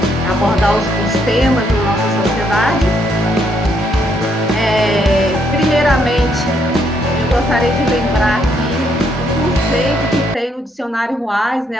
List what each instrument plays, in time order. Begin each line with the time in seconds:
Already playing: analog synth pad B3 E4 G4 D5
0.01 picked electric bass E1, overdriven electric guitar E2 B2 E3 G3 B3 E4, distorted electric guitar E2 B2 E3, clean electric guitar B4, snare, open hi-hat, tambourine
0.16 distorted electric guitar B2 E3, overdriven electric guitar E3 G3 B3 E4
0.29 picked electric bass G#1, distorted electric guitar E2 B2 E3, overdriven electric guitar E3 G3 B3 E4, clean electric guitar C#5, open hi-hat, tambourine
0.43 distorted electric guitar B2 E3, snare
0.57 picked electric bass A1, distorted electric guitar A2 E3 A3, overdriven electric guitar A2 E3 G3 C#4 E4, analog synth pad A3 C#5, clean electric guitar C#5, flute E5, kick, crash, tambourine
0.72 distorted electric guitar E3 A3
0.85 picked electric bass A1, overdriven electric guitar A2 E3 G3 A3 C#4 E4, clean electric guitar B4, open hi-hat, tambourine
0.99 overdriven electric guitar G3 C#4 E4
1.13 picked electric bass A1, distorted electric guitar A2 E3 A3, overdriven electric guitar A2 E3 G3 C#4 E4, clean electric guitar C#5, snare, open hi-hat, tambourine
1.27 distorted electric guitar E3 A3, overdriven electric guitar G3 C#4 E4
1.41 overdriven electric guitar A2 E3 A3, clean electric guitar B4, muted distorted electric guitar stroke, muted overdriven electric guitar stroke, kick, open hi-hat, tambourine
1.55 distorted electric guitar E3 A3, overdriven electric guitar G3 C#4 E4
1.69 picked electric bass G1, overdriven electric guitar A2 E3 A3, clean electric guitar A4, flute A5, kick, open hi-hat, tambourine
1.83 distorted electric guitar E3 A3, overdriven electric guitar G3 C#4 E4, tambourine
1.97 distorted electric guitar A2 E3 A3, picked electric bass A2, overdriven electric guitar E3 G3 C#4 E4, clean electric guitar C#5, open hi-hat, tambourine
2.24 picked electric bass A1, overdriven electric guitar A2 E3 G3 C#4 E4, distorted electric guitar A2 E3 A3, clean electric guitar B4, flute G5, snare, open hi-hat, tambourine
2.39 distorted electric guitar E3 A3, overdriven electric guitar G3 C#4 E4
2.52 picked electric bass A1, distorted electric guitar A2 E3 A3, overdriven electric guitar E3 G3 C#4 E4, clean electric guitar C#5, open hi-hat, tambourine
2.67 distorted electric guitar E3 A3, snare
2.80 picked electric bass A1, overdriven electric guitar A2 E3 G3 C#4 E4, distorted electric guitar A2 E3 A3, clean electric guitar C#5, flute E5, kick, open hi-hat, tambourine
2.95 distorted electric guitar E3 A3
3.09 picked electric bass A1, overdriven electric guitar A2 E3 G3 A3 C#4 E4, clean electric guitar B4, open hi-hat, tambourine
3.23 overdriven electric guitar G3 C#4 E4, flute F#5
3.37 picked electric bass A1, overdriven electric guitar A2 E3 G3 C#4 E4, distorted electric guitar A2 E3 A3, clean electric guitar C#5, snare, open hi-hat, tambourine
3.51 distorted electric guitar E3 A3, overdriven electric guitar G3 C#4 E4
3.64 overdriven electric guitar A2 E3 A3, clean electric guitar B4, flute G5, muted distorted electric guitar stroke, muted overdriven electric guitar stroke, kick, open hi-hat, tambourine
3.78 distorted electric guitar E3 A3, overdriven electric guitar G3 C#4 E4
3.92 picked electric bass G1, overdriven electric guitar A2 E3 A3, clean electric guitar A4, kick, open hi-hat, tambourine
4.06 overdriven electric guitar G3 C#4 E4, distorted electric guitar A3, tambourine
4.10 distorted electric guitar E3
4.21 picked electric bass A2, distorted electric guitar A2 E3 A3, overdriven electric guitar E3 G3 C#4 E4, clean electric guitar C#5, open hi-hat, tambourine
4.48 picked electric bass A1, overdriven electric guitar A2 E3 G3 C#4 E4, distorted electric guitar A2 E3 A3, clean electric guitar B4, snare, open hi-hat, tambourine
4.63 distorted electric guitar E3 A3, overdriven electric guitar G3 C#4 E4
4.76 picked electric bass A1, distorted electric guitar A2 E3, overdriven electric guitar E3 G3 C#4 E4, clean electric guitar C#5, open hi-hat, tambourine
4.80 distorted electric guitar A3
4.91 distorted electric guitar E3 A3, snare
5.04 picked electric bass E1, overdriven electric guitar E2 B2 E3 G3 B3 E4, distorted electric guitar E2 B2, analog synth pad B3 D5, clean electric guitar D5, flute A5, kick, open hi-hat, tambourine
5.09 distorted electric guitar E3
5.20 distorted electric guitar B2 E3
5.33 picked electric bass E1, overdriven electric guitar E2 B2 E3 G3 B3 E4, clean electric guitar C#5, flute G5, open hi-hat, tambourine
5.48 overdriven electric guitar E3 G3 B3 E4
5.60 picked electric bass E1, overdriven electric guitar E2 B2 E3 G3 B3 E4, distorted electric guitar E2 B2 E3, clean electric guitar D5, snare, open hi-hat, tambourine
5.76 distorted electric guitar B2 E3, overdriven electric guitar E3 G3 B3 E4
5.90 overdriven electric guitar E2 B2 E3, clean electric guitar C#5, flute F#5, muted distorted electric guitar stroke, muted overdriven electric guitar stroke, kick, open hi-hat, tambourine
6.03 distorted electric guitar B2 E3, overdriven electric guitar G3 B3 E4
6.07 overdriven electric guitar E3
6.18 picked electric bass D2, overdriven electric guitar E2 B2 E3, clean electric guitar B4, kick, open hi-hat, tambourine
6.31 distorted electric guitar B2 E3, overdriven electric guitar E3 G3 B3 E4, tambourine
6.45 distorted electric guitar E2 B2 E3, picked electric bass E2, overdriven electric guitar E3 G3, clean electric guitar C#5, flute E5, open hi-hat, tambourine
6.49 overdriven electric guitar B3 E4
6.73 picked electric bass E1, distorted electric guitar E2 B2 E3, overdriven electric guitar E2 B2 E3 G3 B3, clean electric guitar B4, flute A5, snare, open hi-hat, tambourine
6.77 overdriven electric guitar E4
6.87 distorted electric guitar B2 E3, overdriven electric guitar B3 E4
6.91 overdriven electric guitar E3 G3
7.02 picked electric bass E1, distorted electric guitar E2 B2 E3, overdriven electric guitar E3 G3 B3, clean electric guitar C#5, open hi-hat, tambourine
7.06 overdriven electric guitar E4
7.16 distorted electric guitar B2 E3, snare
7.30 picked electric bass E1, distorted electric guitar E2 B2 E3, overdriven electric guitar E2 B2 E3 G3 B3, clean electric guitar D5, flute G5, kick, open hi-hat, tambourine
7.34 overdriven electric guitar E4
7.44 distorted electric guitar B2 E3
7.58 picked electric bass E1, overdriven electric guitar E2 B2 E3 G3 B3 E4, clean electric guitar C#5, open hi-hat, tambourine
7.73 overdriven electric guitar E3 G3 B3 E4, tambourine
7.86 picked electric bass E1, overdriven electric guitar E2 B2 E3 G3 B3 E4, distorted electric guitar E2 B2 E3, clean electric guitar D5, snare, open hi-hat, tambourine
8.00 distorted electric guitar B2 E3, overdriven electric guitar E3 G3 B3 E4, tambourine
8.15 overdriven electric guitar E2 B2 E3, clean electric guitar C#5, muted overdriven electric guitar stroke, muted distorted electric guitar stroke, kick, open hi-hat, tambourine
8.28 distorted electric guitar B2 E3, overdriven electric guitar E3 G3 B3 E4, tambourine
8.44 picked electric bass D2, overdriven electric guitar E2 B2 E3, clean electric guitar B4, kick, open hi-hat, tambourine
8.57 distorted electric guitar B2 E3, overdriven electric guitar E3 G3 B3 E4, tambourine
8.69 distorted electric guitar E2 B2, picked electric bass E2, overdriven electric guitar E3 G3 B3 E4, clean electric guitar C#5, open hi-hat, tambourine
8.73 distorted electric guitar E3
8.86 tambourine
8.98 picked electric bass E1, distorted electric guitar E2 B2 E3, overdriven electric guitar E2 B2 E3 G3 B3 E4, clean electric guitar B4, snare, open hi-hat, tambourine
9.13 distorted electric guitar B2 E3, overdriven electric guitar E3 G3 B3 E4, tambourine
9.27 picked electric bass E1, distorted electric guitar E2 B2 E3, overdriven electric guitar E3 G3 B3 E4, clean electric guitar C#5, open hi-hat, tambourine
9.42 distorted electric guitar B2 E3, snare, tambourine
9.55 picked electric bass A1, overdriven electric guitar A2 E3 G3 C#4 E4, distorted electric guitar A2 E3 A3, analog synth pad A3 E4 G4 C#5, clean electric guitar C#5, flute E5, kick, crash, tambourine
9.70 distorted electric guitar E3 A3
9.83 picked electric bass A1, overdriven electric guitar A2 E3 G3 A3 C#4 E4, clean electric guitar B4, tambourine
9.97 overdriven electric guitar G3 C#4 E4, snare
10.12 picked electric bass A1, overdriven electric guitar A2 E3 G3 C#4 E4, distorted electric guitar A2 E3 A3, clean electric guitar C#5, snare, open hi-hat, tambourine
10.26 distorted electric guitar E3 A3, overdriven electric guitar G3 C#4 E4